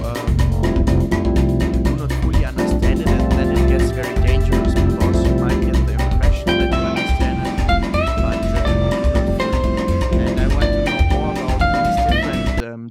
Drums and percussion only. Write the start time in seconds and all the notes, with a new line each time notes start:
0.04 closed hi-hat
0.15 cross-stick, closed hi-hat
0.27 kick, closed hi-hat
0.39 kick, cross-stick, closed hi-hat
0.52 closed hi-hat
0.63 cross-stick, closed hi-hat
0.76 kick
0.87 kick, cross-stick, closed hi-hat
1.00 closed hi-hat
1.11 cross-stick, closed hi-hat
1.25 kick
1.36 kick, cross-stick, closed hi-hat
1.49 closed hi-hat
1.60 cross-stick, closed hi-hat
1.74 kick, closed hi-hat
1.85 kick, cross-stick, closed hi-hat
1.98 closed hi-hat
2.10 cross-stick, closed hi-hat
2.22 kick, closed hi-hat
2.33 kick, cross-stick, closed hi-hat
2.47 closed hi-hat
2.58 cross-stick, closed hi-hat
2.71 kick, closed hi-hat
2.82 kick, cross-stick, closed hi-hat
2.96 closed hi-hat
3.06 cross-stick, closed hi-hat
3.20 kick, closed hi-hat
3.31 kick, cross-stick, closed hi-hat
3.44 closed hi-hat
3.56 cross-stick, closed hi-hat
3.68 kick, closed hi-hat
3.79 kick, cross-stick, closed hi-hat
3.93 closed hi-hat
4.03 cross-stick, closed hi-hat
4.16 kick, closed hi-hat
4.27 kick, cross-stick, closed hi-hat
4.40 closed hi-hat
4.52 cross-stick, closed hi-hat
4.65 kick
4.76 kick, cross-stick, closed hi-hat
4.90 closed hi-hat
5.00 cross-stick, closed hi-hat
5.14 kick
5.25 kick, cross-stick, closed hi-hat
5.38 closed hi-hat
5.49 cross-stick, closed hi-hat
5.62 kick, closed hi-hat
5.74 kick, cross-stick, closed hi-hat
5.87 closed hi-hat
5.99 cross-stick, closed hi-hat
6.11 kick, closed hi-hat
6.23 kick, cross-stick, closed hi-hat
6.36 closed hi-hat
6.47 cross-stick, closed hi-hat
6.60 kick, closed hi-hat
6.72 kick, cross-stick, crash
6.96 cross-stick, ride
7.09 kick, ride
7.20 kick, cross-stick, ride
7.45 cross-stick, ride
7.58 kick, cross-stick, ride
7.69 kick, ride
7.83 cross-stick
7.94 ride
8.07 kick, cross-stick, ride
8.18 kick, ride
8.32 cross-stick
8.43 ride
8.55 kick, cross-stick, ride
8.67 kick, cross-stick, ride
8.91 cross-stick, ride
9.04 kick, ride
9.15 kick, cross-stick, ride
9.40 cross-stick, ride
9.53 kick, cross-stick, ride
9.64 kick, ride
9.77 cross-stick
9.88 ride
10.01 kick, cross-stick, ride
10.13 kick, ride
10.27 cross-stick
10.37 ride
10.50 kick, cross-stick, ride
10.61 kick, cross-stick, ride
10.86 cross-stick, ride
10.99 kick, ride
11.10 kick, cross-stick, ride
11.35 cross-stick, ride
11.48 kick, cross-stick, ride
11.60 kick, ride
11.74 cross-stick
11.84 ride
11.97 kick, cross-stick, ride
12.09 kick, ride
12.23 cross-stick
12.33 ride
12.46 kick, cross-stick, ride